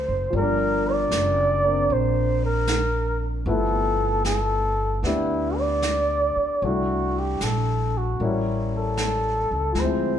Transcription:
Already playing: F#3 A3 A#3 C4 C5
0.08 F#1
0.30 G1 F3 G3, brush sweep
0.37 A#3 A#4
0.42 D4
0.92 D5
1.11 F#1, snare, hi-hat pedal
1.64 A#3 C4 D4
1.90 A#1 C5, brush sweep
2.46 A#4
2.67 snare, hi-hat pedal
3.45 G1 F3 A3 B3 E4 A4, brush sweep
4.25 A4, snare, hi-hat pedal
5.03 D2 B3 D4 E4 G4, brush sweep, snare
5.59 D5
5.82 snare, hi-hat pedal
6.36 muted upright bass stroke
6.61 C2 G3 A3 D4 E4 F#4, brush sweep
7.19 G4
7.41 A#1 A4, snare, hi-hat pedal
7.98 F#4
8.19 A1 G3 A#3 C#4 E4, brush sweep
8.77 A4
8.97 snare, hi-hat pedal
9.51 C#2
9.72 D2 F3 G#3, brush sweep, snare
9.79 C4 E4 C5

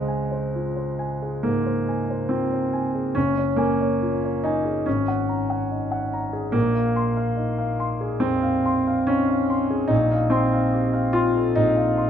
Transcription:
Already playing: C#2 G#3 C5
0.08 G#5
0.32 C5
0.55 F4
0.76 C5
0.99 G#5
1.22 G#4
1.43 G#2 A#3
1.66 C5
1.88 G#5
2.10 C5
2.29 C4 F4
2.53 C5
2.73 G#5
2.95 G#4
3.15 F#1 C#4
3.38 C#5
3.56 A#3 G#5
3.81 C#5
4.02 F4
4.25 C#5
4.44 D#4 G#5
4.65 G#4
4.86 G#1 C#4
5.08 F#5
5.29 A#5
5.50 F#5
5.71 D#4
5.91 F#5
6.13 A#5
6.33 G#4
6.52 A#1 A#3
6.75 F5
6.96 C6
7.17 F5
7.36 D#4
7.58 F5
7.80 C6
8.01 G#4
8.20 F2 C4
8.42 F5
8.66 C6
8.87 F5
9.07 C#4 D#4
9.30 F5
9.50 C6
9.70 G#4
9.88 A#1 D#4
10.12 F5
10.30 C4 C6
10.53 F5
10.73 G4
10.93 F5
11.13 F4 C6
11.35 A4
11.55 A#1 D#4
11.77 F5
11.98 C6

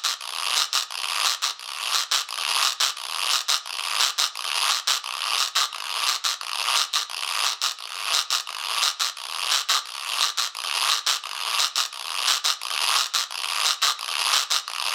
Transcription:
0.04 short guiro
0.21 long guiro
0.56 short guiro
0.73 short guiro
0.91 long guiro
1.25 short guiro
1.42 short guiro
1.59 long guiro
1.94 short guiro
2.11 short guiro
2.29 long guiro
2.63 short guiro
2.80 short guiro
2.97 long guiro
3.31 short guiro
3.48 short guiro
3.66 long guiro
4.00 short guiro
4.18 short guiro
4.35 long guiro
4.70 short guiro
4.87 short guiro
5.04 long guiro
5.38 short guiro
5.55 short guiro
5.73 long guiro
6.07 short guiro
6.24 short guiro
6.41 long guiro
6.76 short guiro
6.93 short guiro
7.10 long guiro
7.44 short guiro
7.62 short guiro
7.79 long guiro
8.13 short guiro
8.30 short guiro
8.47 long guiro
8.82 short guiro
9.00 short guiro
9.17 long guiro
9.51 short guiro
9.69 short guiro
9.86 long guiro
10.20 short guiro
10.37 short guiro
10.55 long guiro
10.89 short guiro
11.07 short guiro
11.24 long guiro
11.59 short guiro
11.76 short guiro
11.93 long guiro
12.28 short guiro
12.44 short guiro
12.61 long guiro
12.96 short guiro
13.14 short guiro
13.31 long guiro
13.65 short guiro
13.82 short guiro
13.99 long guiro
14.33 short guiro
14.50 short guiro
14.68 long guiro

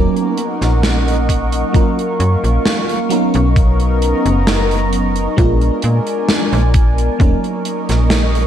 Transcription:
Already playing: F#3 A#3 C#4 D#4 A#4 D#5 F#5 C#6
0.16 closed hi-hat
0.37 closed hi-hat
0.61 A#1, snare, closed hi-hat
0.83 snare, closed hi-hat
1.08 closed hi-hat
1.29 kick, closed hi-hat
1.52 closed hi-hat
1.73 F#3 A#3 C#4 F4 A#4 F5, kick, closed hi-hat
1.99 closed hi-hat
2.20 F#2, closed hi-hat
2.44 A#1, closed hi-hat
2.65 snare, closed hi-hat
2.89 closed hi-hat
3.09 F#3 B3 C#4 D#4 A#4 D#5 A#5, closed hi-hat
3.34 B1, closed hi-hat
3.56 kick, closed hi-hat
3.80 closed hi-hat
4.02 closed hi-hat
4.26 F#1, closed hi-hat
4.47 snare, closed hi-hat
4.71 closed hi-hat
4.93 closed hi-hat
5.16 closed hi-hat
5.36 A#1 G#3 B3 D4 F4 A#4 D5 G#5, kick, closed hi-hat
5.61 closed hi-hat
5.82 A#2, closed hi-hat
6.07 closed hi-hat
6.29 snare, closed hi-hat
6.53 A#1, closed hi-hat
6.74 kick, closed hi-hat
6.98 closed hi-hat
7.19 D#1 F#3 A#3 C#4 D#4 A#4 D#5 C#6, kick, closed hi-hat
7.44 closed hi-hat
7.65 closed hi-hat
7.89 A#1, snare, closed hi-hat
8.10 snare, closed hi-hat
8.35 closed hi-hat

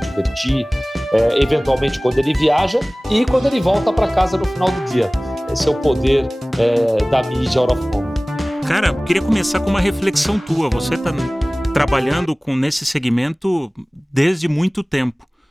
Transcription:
Already playing: C4 D4 G4
0.02 C2 E5, snare
0.25 C2 E5, kick, closed hi-hat
0.37 closed hi-hat
0.49 C2 D5, kick, closed hi-hat
0.72 C2 D5, kick, closed hi-hat
0.83 closed hi-hat
0.95 C2, snare
1.18 C2 C4 D4 G4 F5, closed hi-hat
1.30 closed hi-hat
1.41 G1 B3 D4 G4, kick, closed hi-hat
1.65 G1 G5, closed hi-hat
1.76 G1, closed hi-hat
1.88 G1, snare
2.11 G1 A5, closed hi-hat
2.23 closed hi-hat
2.35 G1 B5, kick, closed hi-hat
2.58 G1, closed hi-hat
2.69 closed hi-hat
2.81 G1, snare
3.04 G1 B3 D4 G4, open hi-hat
3.16 closed hi-hat
3.28 C2 B3 C4 E4 G4, kick, crash
3.39 C2
3.51 C4, closed hi-hat
3.63 C2, closed hi-hat
3.74 C2 C4 E4 G4, snare
3.97 C2 E4, kick, closed hi-hat
4.09 C2, closed hi-hat
4.21 kick, closed hi-hat
4.32 C2
4.44 G4, kick, closed hi-hat
4.55 C3, closed hi-hat
4.67 C2 G4, snare, clap
4.90 C3 F4, closed hi-hat
5.02 closed hi-hat
5.14 C2 C4 E4 G4, kick, closed hi-hat
5.25 C2
5.37 closed hi-hat
5.49 C2, closed hi-hat
5.60 C2 C4 D4 E4 A4, snare
5.83 C2 C4, closed hi-hat
5.95 C2, closed hi-hat
6.07 kick, closed hi-hat
6.18 C2
6.30 closed hi-hat
6.41 C3, closed hi-hat
6.53 C2, snare, clap
6.76 C3, closed hi-hat
6.88 closed hi-hat
7.00 D2 A3 D4 F4 A4, kick, closed hi-hat
7.11 D2
7.23 closed hi-hat
7.35 D2, closed hi-hat
7.46 D2 F3 A3 D4 F4, snare
7.58 E4
7.69 D2, kick, closed hi-hat
7.81 D2, closed hi-hat
7.93 D4, kick, closed hi-hat
8.04 D2
8.16 kick, closed hi-hat
8.27 D3 D4, closed hi-hat
8.39 D2, snare, clap
8.62 D3 C4, closed hi-hat
8.74 closed hi-hat
8.86 D2 A3 D4 F4, kick, closed hi-hat
8.97 D2 D4
9.09 D4, closed hi-hat
9.20 D2, closed hi-hat
9.32 D2 A3 D4 F4, snare
9.55 D2, closed hi-hat
9.67 D2, closed hi-hat
9.79 kick, closed hi-hat
9.91 D2
10.02 closed hi-hat
10.13 D3, closed hi-hat
10.25 D2, snare, clap
10.48 D3, open hi-hat
10.60 closed hi-hat
10.72 C2 G3 B3 C4 E4, kick, closed hi-hat
10.83 C2
10.95 C4, closed hi-hat
11.07 C2, closed hi-hat
11.18 C2 G3 C4 E4, snare
11.41 C2 E4, kick, closed hi-hat
11.53 C2, closed hi-hat
11.65 kick, closed hi-hat
11.77 C2
11.88 G4, kick, closed hi-hat
11.99 C3, closed hi-hat
12.11 C2 G4, snare, clap

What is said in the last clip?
divertir, é, eventualmente quando ele viaja e quando ele volta para casa no final do dia. Esse é o poder é, da mídia out of home. Cara, queria começar com uma reflexão tua. Você está trabalhando com nesse segmento desde muito tempo.